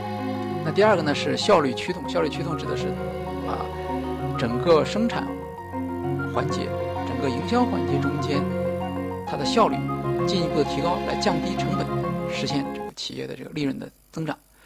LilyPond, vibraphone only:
\new Staff \with { instrumentName = "Vibraphone" } { \time 6/4 \key ees \dorian \tempo 4 = 195 r4 f'8 r4 ges'8 r8 c''8 r8 ees'8 aes'8 r8 | r4 ees'8 des'8 r8 ges'8 r8 c''8 r8 des'8 bes'8 r8 | r4 ees'8 des'8 r8 ges'8 r8 c''8 r8 des'8 bes'8 r8 | r4 f'8 des'8 r8 ges'8 r8 c''8 r8 des'8 bes'8 r8 |
r4 f'8 des'8 r8 ges'8 r8 c''8 r8 des'8 bes'8 r8 | r4 ees'8 des'8 r8 f'8 r8 c''8 r8 des'8 aes'8 r8 | r4 ees'8 des'8 r8 f'8 r8 c''8 r8 des'8 aes'8 r8 | }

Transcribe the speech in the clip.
那第二个呢是效率驱动，效率驱动指的是把整个生产环节、整个营销环节中间它的效率进一步的提高，来降低成本，实现这个企业的这个利润的增长。